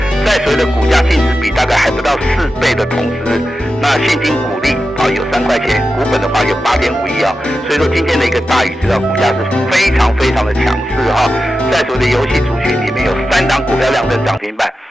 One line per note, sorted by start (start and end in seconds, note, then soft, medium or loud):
0.00 0.26 G1 loud
0.00 0.14 C#5 loud
0.11 0.23 D3 loud
0.11 0.22 F3 loud
0.11 0.23 B3 loud
0.11 0.23 D4 loud
0.11 0.23 G4 loud
0.11 0.33 D5 medium
0.34 0.51 D#5 medium
0.46 1.30 C2 loud
0.46 0.68 C3 medium
0.46 0.68 G3 medium
0.46 0.68 B3 medium
0.46 0.68 E4 medium
0.46 0.68 G4 medium
0.46 0.69 E5 loud
0.71 0.85 G4 medium
0.81 0.93 C3 medium
0.81 0.93 G3 medium
0.81 0.93 B3 medium
0.81 0.93 E4 loud
0.81 0.93 G4 loud
0.81 1.06 B4 medium
1.04 1.17 D5 medium
1.16 1.27 C3 loud
1.16 1.27 G3 loud
1.16 1.28 B3 medium
1.16 1.27 E4 loud
1.16 1.28 G4 loud
1.16 1.30 E5 medium
1.50 1.79 A1 medium
1.50 1.72 E3 medium
1.50 1.72 G3 medium
1.50 1.73 C4 medium
1.50 1.73 E4 medium
1.50 1.73 A4 medium
1.50 1.70 D5 medium
1.71 2.17 C5 medium
1.86 2.16 G1 medium
1.86 1.97 E3 medium
1.86 1.97 G3 medium
1.86 1.97 C4 medium
1.86 1.97 E4 medium
1.86 1.98 A4 medium
2.21 2.51 F1 medium
2.21 2.32 E3 medium
2.21 2.32 G3 medium
2.21 2.32 C4 medium
2.21 2.32 E4 medium
2.21 2.32 A4 loud
2.55 3.39 E1 medium
2.55 2.76 E3 medium
2.55 2.77 B3 medium
2.55 2.77 D4 medium
2.55 2.77 G#4 medium
2.55 2.78 E5 medium
2.76 3.24 D5 medium
2.90 3.01 E3 medium
2.90 3.02 B3 medium
2.90 3.02 D4 loud
2.90 3.02 G#4 loud
3.25 3.36 E3 medium
3.25 3.37 B3 medium
3.25 3.37 D4 loud
3.25 3.37 G#4 loud
3.25 3.46 B4 medium
3.45 3.61 G#4 medium
3.59 4.43 A1 medium
3.59 3.81 E3 medium
3.59 3.80 G3 medium
3.59 3.81 C4 medium
3.59 3.81 E4 medium
3.59 3.96 A4 medium
3.59 3.81 A4 medium
3.94 4.05 E3 medium
3.94 4.06 G3 loud
3.94 4.06 C4 medium
3.94 4.06 E4 medium
3.94 4.06 A4 loud
3.94 4.17 D5 loud
4.16 4.30 B4 loud
4.28 4.40 E3 medium
4.28 4.40 G3 medium
4.28 4.40 C4 loud
4.28 4.41 E4 loud
4.28 4.41 A4 loud
4.28 4.52 C5 medium
4.50 4.64 D5 medium
4.63 5.48 G1 medium
4.63 4.85 D3 medium
4.63 4.85 F3 medium
4.63 4.85 B3 medium
4.63 4.85 D4 medium
4.63 4.85 G4 medium
4.63 4.85 E5 medium
4.85 5.00 G4 medium
4.97 5.09 D3 loud
4.97 5.10 F3 loud
4.97 5.10 B3 medium
4.97 5.10 D4 loud
4.97 5.10 G4 medium
4.97 5.19 B4 medium
5.20 5.34 D5 medium
5.32 5.45 D3 medium
5.32 5.45 F3 medium
5.32 5.45 B3 loud
5.32 5.45 D4 medium
5.32 5.46 G4 medium
5.32 5.53 E5 medium
5.53 5.70 F5 medium
5.68 6.52 A1 medium
5.68 5.90 E3 medium
5.68 5.90 G3 medium
5.68 5.90 C4 medium
5.68 5.91 E4 medium
5.68 5.91 A4 medium
5.68 5.90 G5 medium
5.90 6.05 F5 medium
6.04 6.15 E3 medium
6.04 6.15 G3 medium
6.04 6.15 C4 medium
6.04 6.15 E4 loud
6.04 6.15 A4 loud
6.04 6.24 E5 medium
6.25 6.40 D5 loud
6.39 6.50 E3 medium
6.39 6.50 G3 loud
6.39 6.50 C4 loud
6.39 6.50 E4 loud
6.39 6.50 A4 medium
6.39 6.60 C5 medium
6.59 6.76 D5 medium
6.73 7.57 D2 medium
6.73 6.95 D3 medium
6.73 6.95 F3 medium
6.73 6.95 C4 medium
6.73 6.95 D4 medium
6.73 6.95 A4 medium
6.73 6.93 E5 medium
6.94 7.09 F5 loud
7.08 7.19 D3 medium
7.08 7.20 F3 medium
7.08 7.20 C4 medium
7.08 7.20 D4 loud
7.08 7.20 A4 loud
7.08 7.29 D5 medium
7.28 7.44 C#5 medium
7.42 7.54 D3 loud
7.42 7.54 F3 loud
7.42 7.55 C4 medium
7.42 7.55 D4 loud
7.42 7.55 A4 loud
7.42 7.64 C5 medium
7.64 7.79 B4 loud
7.77 8.61 E2 loud
7.77 7.98 E3 medium
7.77 7.99 G3 medium
7.77 7.99 C4 medium
7.77 7.99 E4 medium
7.77 8.12 A4 medium
7.77 7.99 B4 medium
8.13 8.24 E3 medium
8.13 8.24 G3 loud
8.13 8.24 C4 medium
8.13 8.24 E4 loud
8.13 8.24 B4 loud
8.48 8.58 E3 medium
8.48 8.59 G3 medium
8.48 8.59 C4 medium
8.48 8.59 E4 loud
8.48 8.59 B4 loud
8.81 9.65 G2 loud
8.81 9.02 C3 medium
8.81 9.03 F3 medium
8.81 9.03 C4 medium
8.81 9.03 D4 medium
8.81 9.03 G4 medium
9.03 9.40 E5 loud
9.17 9.28 C3 loud
9.17 9.28 F3 loud
9.17 9.28 C4 medium
9.17 9.28 D4 loud
9.17 9.28 G4 loud
9.38 9.54 D5 loud
9.51 9.62 C3 medium
9.51 9.62 F3 loud
9.51 9.63 C4 loud
9.51 9.62 D4 loud
9.51 9.63 G4 loud
9.51 9.88 C5 medium
9.85 10.70 C2 medium
9.85 10.07 C3 medium
9.85 10.07 G3 medium
9.85 10.07 B3 medium
9.85 10.07 E4 medium
9.85 10.07 G4 medium
9.85 10.21 B4 medium
10.20 10.32 C3 medium
10.20 10.32 G3 medium
10.20 10.32 B3 medium
10.20 10.32 E4 loud
10.20 10.32 G4 loud
10.55 10.66 C3 medium
10.55 10.66 G3 medium
10.55 10.66 B3 loud
10.55 10.67 E4 medium
10.55 10.67 G4 medium
10.55 10.94 A5 loud
10.89 11.74 A1 medium
10.89 11.11 E3 medium
10.89 11.11 G3 medium
10.89 11.11 C4 medium
10.89 11.11 E4 medium
10.89 11.11 A4 medium
10.89 11.16 G5 medium
11.14 11.49 F5 loud
11.24 11.36 E3 medium
11.24 11.36 G3 medium
11.24 11.36 C4 loud
11.24 11.36 E4 medium
11.24 11.37 A4 loud
11.48 11.82 E5 loud
11.59 11.71 E3 medium
11.59 11.71 G3 loud
11.59 11.71 C4 loud
11.59 11.71 E4 loud
11.59 11.71 A4 loud
11.95 12.23 A1 loud
11.95 12.16 D3 medium
11.95 12.16 A3 medium
11.95 12.16 C4 medium
11.95 12.17 F#4 medium
11.95 12.16 A4 medium
12.19 12.33 C5 medium
12.29 12.59 B1 medium
12.29 12.41 D3 loud
12.29 12.41 A3 loud
12.29 12.41 C4 medium
12.29 12.41 F#4 medium
12.29 12.41 A4 loud
12.29 12.54 D5 medium
12.53 12.67 F5 loud
12.64 12.94 A1 medium
12.64 12.76 D3 medium
12.64 12.76 A3 medium
12.64 12.76 C4 medium
12.64 12.76 F#4 loud
12.64 12.76 A4 loud
12.64 12.86 F#5 loud
12.87 13.01 D5 medium
12.99 13.82 G1 medium
12.99 13.20 C3 medium
12.99 13.20 F3 medium
12.99 13.20 C4 medium
12.99 13.20 D4 medium
12.99 13.20 G4 medium
12.99 13.12 E5 loud
13.10 13.23 D5 medium
13.22 13.35 E5 medium
13.33 13.45 C3 medium
13.33 13.45 F3 loud
13.33 13.45 C4 medium
13.33 13.45 D4 medium
13.33 13.45 G4 loud
13.33 13.55 F5 loud
13.54 13.70 E5 loud
13.67 13.79 C3 medium
13.67 13.79 F3 loud
13.67 13.79 C4 medium
13.67 13.80 D4 loud
13.67 13.80 G4 loud
13.67 13.87 F5 medium
13.87 14.04 E5 loud
14.02 14.38 A1 loud
14.02 14.24 E3 medium
14.02 14.24 G3 medium
14.02 14.24 C4 medium
14.02 14.24 E4 medium
14.02 14.24 A4 medium
14.02 14.25 D5 medium
14.23 14.38 E5 loud